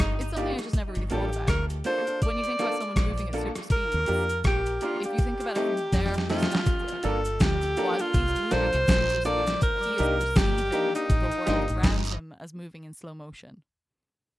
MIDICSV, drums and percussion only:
0, 0, Header, 1, 2, 480
1, 0, Start_track
1, 0, Key_signature, -2, "minor"
1, 0, Tempo, 739827
1, 476, Time_signature, 4, 2, 24, 8
1, 7919, End_track
2, 0, Start_track
2, 0, Title_t, "Drums"
2, 0, Note_on_c, 9, 37, 108
2, 0, Note_on_c, 9, 42, 76
2, 0, Note_on_c, 9, 69, 70
2, 62, Note_off_c, 9, 42, 0
2, 63, Note_off_c, 9, 69, 0
2, 65, Note_off_c, 9, 37, 0
2, 136, Note_on_c, 9, 42, 60
2, 137, Note_on_c, 9, 69, 59
2, 201, Note_off_c, 9, 42, 0
2, 202, Note_off_c, 9, 69, 0
2, 236, Note_on_c, 9, 42, 75
2, 238, Note_on_c, 9, 69, 49
2, 301, Note_off_c, 9, 42, 0
2, 303, Note_off_c, 9, 69, 0
2, 379, Note_on_c, 9, 69, 72
2, 381, Note_on_c, 9, 37, 62
2, 381, Note_on_c, 9, 42, 54
2, 444, Note_off_c, 9, 69, 0
2, 445, Note_off_c, 9, 42, 0
2, 446, Note_off_c, 9, 37, 0
2, 476, Note_on_c, 9, 36, 106
2, 476, Note_on_c, 9, 42, 85
2, 476, Note_on_c, 9, 69, 68
2, 541, Note_off_c, 9, 36, 0
2, 541, Note_off_c, 9, 42, 0
2, 541, Note_off_c, 9, 69, 0
2, 617, Note_on_c, 9, 42, 59
2, 617, Note_on_c, 9, 69, 49
2, 682, Note_off_c, 9, 42, 0
2, 682, Note_off_c, 9, 69, 0
2, 712, Note_on_c, 9, 42, 71
2, 718, Note_on_c, 9, 69, 54
2, 777, Note_off_c, 9, 42, 0
2, 783, Note_off_c, 9, 69, 0
2, 861, Note_on_c, 9, 69, 71
2, 862, Note_on_c, 9, 42, 48
2, 926, Note_off_c, 9, 69, 0
2, 927, Note_off_c, 9, 42, 0
2, 957, Note_on_c, 9, 42, 88
2, 959, Note_on_c, 9, 36, 109
2, 959, Note_on_c, 9, 69, 68
2, 961, Note_on_c, 9, 37, 116
2, 1022, Note_off_c, 9, 42, 0
2, 1023, Note_off_c, 9, 36, 0
2, 1024, Note_off_c, 9, 69, 0
2, 1026, Note_off_c, 9, 37, 0
2, 1102, Note_on_c, 9, 69, 52
2, 1104, Note_on_c, 9, 42, 56
2, 1167, Note_off_c, 9, 69, 0
2, 1169, Note_off_c, 9, 42, 0
2, 1195, Note_on_c, 9, 42, 76
2, 1199, Note_on_c, 9, 69, 47
2, 1260, Note_off_c, 9, 42, 0
2, 1264, Note_off_c, 9, 69, 0
2, 1344, Note_on_c, 9, 42, 49
2, 1344, Note_on_c, 9, 69, 71
2, 1409, Note_off_c, 9, 42, 0
2, 1409, Note_off_c, 9, 69, 0
2, 1438, Note_on_c, 9, 42, 84
2, 1440, Note_on_c, 9, 36, 108
2, 1441, Note_on_c, 9, 69, 62
2, 1503, Note_off_c, 9, 42, 0
2, 1505, Note_off_c, 9, 36, 0
2, 1505, Note_off_c, 9, 69, 0
2, 1581, Note_on_c, 9, 42, 54
2, 1584, Note_on_c, 9, 69, 51
2, 1645, Note_off_c, 9, 42, 0
2, 1648, Note_off_c, 9, 69, 0
2, 1680, Note_on_c, 9, 42, 68
2, 1683, Note_on_c, 9, 37, 70
2, 1683, Note_on_c, 9, 69, 55
2, 1745, Note_off_c, 9, 42, 0
2, 1748, Note_off_c, 9, 37, 0
2, 1748, Note_off_c, 9, 69, 0
2, 1820, Note_on_c, 9, 42, 47
2, 1825, Note_on_c, 9, 69, 57
2, 1885, Note_off_c, 9, 42, 0
2, 1890, Note_off_c, 9, 69, 0
2, 1920, Note_on_c, 9, 36, 104
2, 1923, Note_on_c, 9, 42, 75
2, 1925, Note_on_c, 9, 69, 77
2, 1926, Note_on_c, 9, 37, 108
2, 1985, Note_off_c, 9, 36, 0
2, 1988, Note_off_c, 9, 42, 0
2, 1990, Note_off_c, 9, 69, 0
2, 1991, Note_off_c, 9, 37, 0
2, 2061, Note_on_c, 9, 42, 58
2, 2065, Note_on_c, 9, 69, 59
2, 2125, Note_off_c, 9, 42, 0
2, 2130, Note_off_c, 9, 69, 0
2, 2160, Note_on_c, 9, 42, 73
2, 2165, Note_on_c, 9, 69, 46
2, 2225, Note_off_c, 9, 42, 0
2, 2229, Note_off_c, 9, 69, 0
2, 2306, Note_on_c, 9, 37, 65
2, 2306, Note_on_c, 9, 42, 58
2, 2307, Note_on_c, 9, 69, 74
2, 2371, Note_off_c, 9, 37, 0
2, 2371, Note_off_c, 9, 42, 0
2, 2372, Note_off_c, 9, 69, 0
2, 2401, Note_on_c, 9, 42, 79
2, 2401, Note_on_c, 9, 69, 68
2, 2402, Note_on_c, 9, 36, 117
2, 2466, Note_off_c, 9, 42, 0
2, 2466, Note_off_c, 9, 69, 0
2, 2467, Note_off_c, 9, 36, 0
2, 2543, Note_on_c, 9, 42, 60
2, 2545, Note_on_c, 9, 69, 50
2, 2607, Note_off_c, 9, 42, 0
2, 2610, Note_off_c, 9, 69, 0
2, 2636, Note_on_c, 9, 42, 71
2, 2642, Note_on_c, 9, 69, 54
2, 2701, Note_off_c, 9, 42, 0
2, 2707, Note_off_c, 9, 69, 0
2, 2786, Note_on_c, 9, 69, 73
2, 2787, Note_on_c, 9, 42, 47
2, 2851, Note_off_c, 9, 69, 0
2, 2852, Note_off_c, 9, 42, 0
2, 2882, Note_on_c, 9, 42, 84
2, 2882, Note_on_c, 9, 69, 71
2, 2884, Note_on_c, 9, 36, 101
2, 2887, Note_on_c, 9, 37, 116
2, 2947, Note_off_c, 9, 42, 0
2, 2947, Note_off_c, 9, 69, 0
2, 2949, Note_off_c, 9, 36, 0
2, 2952, Note_off_c, 9, 37, 0
2, 3023, Note_on_c, 9, 69, 51
2, 3029, Note_on_c, 9, 42, 61
2, 3088, Note_off_c, 9, 69, 0
2, 3093, Note_off_c, 9, 42, 0
2, 3120, Note_on_c, 9, 42, 73
2, 3121, Note_on_c, 9, 69, 44
2, 3185, Note_off_c, 9, 42, 0
2, 3185, Note_off_c, 9, 69, 0
2, 3264, Note_on_c, 9, 69, 72
2, 3268, Note_on_c, 9, 42, 49
2, 3329, Note_off_c, 9, 69, 0
2, 3333, Note_off_c, 9, 42, 0
2, 3361, Note_on_c, 9, 69, 63
2, 3364, Note_on_c, 9, 42, 86
2, 3365, Note_on_c, 9, 36, 115
2, 3426, Note_off_c, 9, 69, 0
2, 3429, Note_off_c, 9, 42, 0
2, 3430, Note_off_c, 9, 36, 0
2, 3506, Note_on_c, 9, 42, 54
2, 3506, Note_on_c, 9, 69, 51
2, 3571, Note_off_c, 9, 42, 0
2, 3571, Note_off_c, 9, 69, 0
2, 3604, Note_on_c, 9, 42, 68
2, 3605, Note_on_c, 9, 69, 53
2, 3607, Note_on_c, 9, 37, 70
2, 3669, Note_off_c, 9, 42, 0
2, 3670, Note_off_c, 9, 69, 0
2, 3672, Note_off_c, 9, 37, 0
2, 3745, Note_on_c, 9, 42, 48
2, 3748, Note_on_c, 9, 69, 56
2, 3809, Note_off_c, 9, 42, 0
2, 3813, Note_off_c, 9, 69, 0
2, 3844, Note_on_c, 9, 36, 104
2, 3845, Note_on_c, 9, 69, 77
2, 3848, Note_on_c, 9, 42, 71
2, 3850, Note_on_c, 9, 38, 56
2, 3909, Note_off_c, 9, 36, 0
2, 3910, Note_off_c, 9, 69, 0
2, 3913, Note_off_c, 9, 42, 0
2, 3915, Note_off_c, 9, 38, 0
2, 3930, Note_on_c, 9, 38, 53
2, 3982, Note_on_c, 9, 69, 54
2, 3986, Note_on_c, 9, 42, 57
2, 3995, Note_off_c, 9, 38, 0
2, 4009, Note_on_c, 9, 38, 72
2, 4047, Note_off_c, 9, 69, 0
2, 4051, Note_off_c, 9, 42, 0
2, 4074, Note_off_c, 9, 38, 0
2, 4084, Note_on_c, 9, 69, 45
2, 4085, Note_on_c, 9, 46, 72
2, 4089, Note_on_c, 9, 38, 74
2, 4149, Note_off_c, 9, 46, 0
2, 4149, Note_off_c, 9, 69, 0
2, 4154, Note_off_c, 9, 38, 0
2, 4169, Note_on_c, 9, 38, 95
2, 4225, Note_on_c, 9, 69, 75
2, 4230, Note_on_c, 9, 42, 56
2, 4234, Note_off_c, 9, 38, 0
2, 4248, Note_on_c, 9, 38, 97
2, 4290, Note_off_c, 9, 69, 0
2, 4294, Note_off_c, 9, 42, 0
2, 4313, Note_off_c, 9, 38, 0
2, 4320, Note_on_c, 9, 69, 67
2, 4324, Note_on_c, 9, 36, 116
2, 4325, Note_on_c, 9, 42, 89
2, 4385, Note_off_c, 9, 69, 0
2, 4389, Note_off_c, 9, 36, 0
2, 4390, Note_off_c, 9, 42, 0
2, 4463, Note_on_c, 9, 69, 51
2, 4467, Note_on_c, 9, 42, 62
2, 4528, Note_off_c, 9, 69, 0
2, 4532, Note_off_c, 9, 42, 0
2, 4560, Note_on_c, 9, 42, 76
2, 4561, Note_on_c, 9, 69, 57
2, 4625, Note_off_c, 9, 42, 0
2, 4625, Note_off_c, 9, 69, 0
2, 4704, Note_on_c, 9, 69, 80
2, 4709, Note_on_c, 9, 42, 52
2, 4768, Note_off_c, 9, 69, 0
2, 4774, Note_off_c, 9, 42, 0
2, 4800, Note_on_c, 9, 69, 75
2, 4802, Note_on_c, 9, 42, 91
2, 4804, Note_on_c, 9, 36, 114
2, 4807, Note_on_c, 9, 38, 127
2, 4865, Note_off_c, 9, 69, 0
2, 4867, Note_off_c, 9, 42, 0
2, 4869, Note_off_c, 9, 36, 0
2, 4872, Note_off_c, 9, 38, 0
2, 4941, Note_on_c, 9, 69, 59
2, 4950, Note_on_c, 9, 42, 67
2, 5005, Note_off_c, 9, 69, 0
2, 5015, Note_off_c, 9, 42, 0
2, 5039, Note_on_c, 9, 69, 49
2, 5041, Note_on_c, 9, 42, 81
2, 5103, Note_off_c, 9, 69, 0
2, 5106, Note_off_c, 9, 42, 0
2, 5183, Note_on_c, 9, 69, 73
2, 5188, Note_on_c, 9, 42, 53
2, 5248, Note_off_c, 9, 69, 0
2, 5252, Note_off_c, 9, 42, 0
2, 5279, Note_on_c, 9, 69, 68
2, 5283, Note_on_c, 9, 36, 125
2, 5283, Note_on_c, 9, 42, 93
2, 5344, Note_off_c, 9, 69, 0
2, 5348, Note_off_c, 9, 36, 0
2, 5348, Note_off_c, 9, 42, 0
2, 5421, Note_on_c, 9, 69, 55
2, 5425, Note_on_c, 9, 42, 57
2, 5486, Note_off_c, 9, 69, 0
2, 5489, Note_off_c, 9, 42, 0
2, 5521, Note_on_c, 9, 69, 62
2, 5522, Note_on_c, 9, 42, 71
2, 5524, Note_on_c, 9, 38, 69
2, 5586, Note_off_c, 9, 42, 0
2, 5586, Note_off_c, 9, 69, 0
2, 5589, Note_off_c, 9, 38, 0
2, 5662, Note_on_c, 9, 42, 49
2, 5664, Note_on_c, 9, 69, 60
2, 5727, Note_off_c, 9, 42, 0
2, 5728, Note_off_c, 9, 69, 0
2, 5761, Note_on_c, 9, 69, 81
2, 5761, Note_on_c, 9, 74, 74
2, 5762, Note_on_c, 9, 36, 109
2, 5765, Note_on_c, 9, 42, 82
2, 5767, Note_on_c, 9, 38, 113
2, 5826, Note_off_c, 9, 69, 0
2, 5826, Note_off_c, 9, 74, 0
2, 5827, Note_off_c, 9, 36, 0
2, 5830, Note_off_c, 9, 42, 0
2, 5832, Note_off_c, 9, 38, 0
2, 5900, Note_on_c, 9, 69, 58
2, 5902, Note_on_c, 9, 42, 62
2, 5965, Note_off_c, 9, 69, 0
2, 5967, Note_off_c, 9, 42, 0
2, 5998, Note_on_c, 9, 69, 51
2, 6003, Note_on_c, 9, 42, 75
2, 6063, Note_off_c, 9, 69, 0
2, 6068, Note_off_c, 9, 42, 0
2, 6143, Note_on_c, 9, 69, 74
2, 6147, Note_on_c, 9, 42, 63
2, 6148, Note_on_c, 9, 38, 72
2, 6208, Note_off_c, 9, 69, 0
2, 6212, Note_off_c, 9, 42, 0
2, 6213, Note_off_c, 9, 38, 0
2, 6237, Note_on_c, 9, 69, 73
2, 6242, Note_on_c, 9, 36, 116
2, 6242, Note_on_c, 9, 42, 90
2, 6302, Note_off_c, 9, 69, 0
2, 6306, Note_off_c, 9, 36, 0
2, 6307, Note_off_c, 9, 42, 0
2, 6376, Note_on_c, 9, 69, 51
2, 6382, Note_on_c, 9, 42, 60
2, 6441, Note_off_c, 9, 69, 0
2, 6447, Note_off_c, 9, 42, 0
2, 6476, Note_on_c, 9, 42, 78
2, 6478, Note_on_c, 9, 69, 55
2, 6540, Note_off_c, 9, 42, 0
2, 6543, Note_off_c, 9, 69, 0
2, 6623, Note_on_c, 9, 42, 51
2, 6623, Note_on_c, 9, 69, 82
2, 6688, Note_off_c, 9, 42, 0
2, 6688, Note_off_c, 9, 69, 0
2, 6719, Note_on_c, 9, 42, 95
2, 6719, Note_on_c, 9, 69, 77
2, 6721, Note_on_c, 9, 36, 121
2, 6723, Note_on_c, 9, 38, 127
2, 6784, Note_off_c, 9, 42, 0
2, 6784, Note_off_c, 9, 69, 0
2, 6786, Note_off_c, 9, 36, 0
2, 6788, Note_off_c, 9, 38, 0
2, 6862, Note_on_c, 9, 69, 55
2, 6867, Note_on_c, 9, 42, 69
2, 6927, Note_off_c, 9, 69, 0
2, 6932, Note_off_c, 9, 42, 0
2, 6957, Note_on_c, 9, 42, 85
2, 6960, Note_on_c, 9, 69, 50
2, 7022, Note_off_c, 9, 42, 0
2, 7025, Note_off_c, 9, 69, 0
2, 7105, Note_on_c, 9, 42, 49
2, 7105, Note_on_c, 9, 69, 78
2, 7170, Note_off_c, 9, 42, 0
2, 7170, Note_off_c, 9, 69, 0
2, 7200, Note_on_c, 9, 36, 124
2, 7200, Note_on_c, 9, 42, 94
2, 7202, Note_on_c, 9, 69, 64
2, 7265, Note_off_c, 9, 36, 0
2, 7265, Note_off_c, 9, 42, 0
2, 7266, Note_off_c, 9, 69, 0
2, 7341, Note_on_c, 9, 42, 59
2, 7342, Note_on_c, 9, 69, 57
2, 7406, Note_off_c, 9, 42, 0
2, 7407, Note_off_c, 9, 69, 0
2, 7440, Note_on_c, 9, 42, 74
2, 7441, Note_on_c, 9, 69, 60
2, 7442, Note_on_c, 9, 38, 68
2, 7504, Note_off_c, 9, 42, 0
2, 7506, Note_off_c, 9, 69, 0
2, 7507, Note_off_c, 9, 38, 0
2, 7578, Note_on_c, 9, 42, 50
2, 7583, Note_on_c, 9, 69, 62
2, 7643, Note_off_c, 9, 42, 0
2, 7648, Note_off_c, 9, 69, 0
2, 7677, Note_on_c, 9, 36, 117
2, 7680, Note_on_c, 9, 42, 80
2, 7680, Note_on_c, 9, 69, 78
2, 7680, Note_on_c, 9, 74, 81
2, 7682, Note_on_c, 9, 38, 114
2, 7742, Note_off_c, 9, 36, 0
2, 7745, Note_off_c, 9, 42, 0
2, 7745, Note_off_c, 9, 69, 0
2, 7745, Note_off_c, 9, 74, 0
2, 7747, Note_off_c, 9, 38, 0
2, 7817, Note_on_c, 9, 42, 66
2, 7820, Note_on_c, 9, 69, 62
2, 7882, Note_off_c, 9, 42, 0
2, 7885, Note_off_c, 9, 69, 0
2, 7919, End_track
0, 0, End_of_file